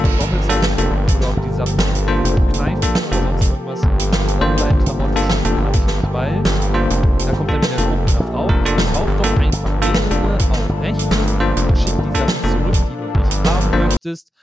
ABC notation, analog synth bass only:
X:1
M:4/4
L:1/16
Q:"Swing 16ths" 1/4=103
K:Gm
V:1 name="Analog synth bass" clef=bass
G,,, z G,,,3 F,,, G,,,3 z3 G,,,3 F,,,- | F,,,2 z3 F,,,3 z2 G,,,4 G,,,2 | G,,, z G,,,3 F,,, G,,,3 z3 G,,,3 F,,,- | F,,,2 z3 F,,,3 z2 F,,,4 G,,,2 |
G,,, z G,,,3 F,,, G,,,3 z3 G,,,3 F,,,- | F,,,2 z3 F,,,3 z2 G,,,4 G,,,2 |]